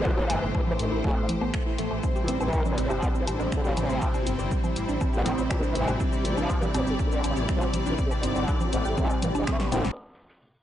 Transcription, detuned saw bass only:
\new Staff \with { instrumentName = "Detuned saw bass" } { \clef bass \time 4/4 \key c \major \tempo 4 = 121 r8 g,,16 g,,16 r8 a,,16 a,,16 r8 a,,16 a,,16 r8 a,,16 a,,16 | r8 a,,16 a,,16 r8 a,,16 g,,16 r8 a,,16 a,,16 r8 a,,16 a,,16 | r8 g,,16 g,,16 r8 a,,16 a,,16 r8 a,,16 a,,16 r8 a,,16 a,,16 | r8 a,,16 a,,16 r8 a,,16 g,,16 r8 a,,16 a,,16 r8 a,,16 a,,16 |
r8 g,,16 g,,16 r8 a,,16 a,,16 r8 a,,16 a,,16 r8 a,,16 a,,16 | }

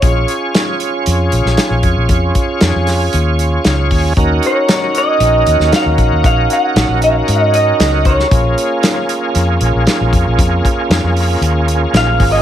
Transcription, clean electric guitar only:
\new Staff \with { instrumentName = "Clean electric guitar" } { \time 4/4 \key bes \minor \tempo 4 = 116 des''4. r2 r8 | r1 | r8 des''4 ees''4. f''4 | f''8 ges''4 f''4 ees''4 des''8~ |
des''4. r2 r8 | r2. \tuplet 3/2 { f''4 ees''8 } | }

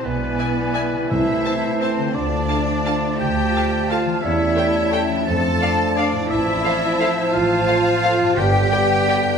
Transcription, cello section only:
\new Staff \with { instrumentName = "Cello section" } { \time 3/4 \key d \dorian \tempo 4 = 171 b2. | e'2 c'4 | d'2. | g'2 f'4 |
e'2. | a'2 d'4 | \key f \lydian e'2. | f'2. |
g'2. | }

